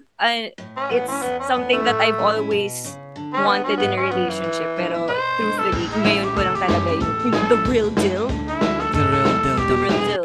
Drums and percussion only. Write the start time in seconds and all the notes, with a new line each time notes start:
5.72 kick, crash
5.91 closed hi-hat
6.05 snare, closed hi-hat
6.23 closed hi-hat
6.36 kick, closed hi-hat
6.55 closed hi-hat
6.68 snare, closed hi-hat
6.87 closed hi-hat
7.00 kick, closed hi-hat
7.19 closed hi-hat
7.33 snare, closed hi-hat
7.52 closed hi-hat
7.65 kick, closed hi-hat
7.84 closed hi-hat
7.97 snare, closed hi-hat
8.16 snare, closed hi-hat
8.29 kick, closed hi-hat
8.48 closed hi-hat
8.61 snare, closed hi-hat
8.80 closed hi-hat
8.93 kick, closed hi-hat
9.12 closed hi-hat
9.25 snare, closed hi-hat
9.43 closed hi-hat
9.57 kick, closed hi-hat
9.76 closed hi-hat
9.89 snare, closed hi-hat
10.08 closed hi-hat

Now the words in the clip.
uh, it's something that I've always wanted in a relationship. Pero truthfully, ngayon ko lang talaga yung, yung the real deal. Yun. The real deal The talaga. real deal.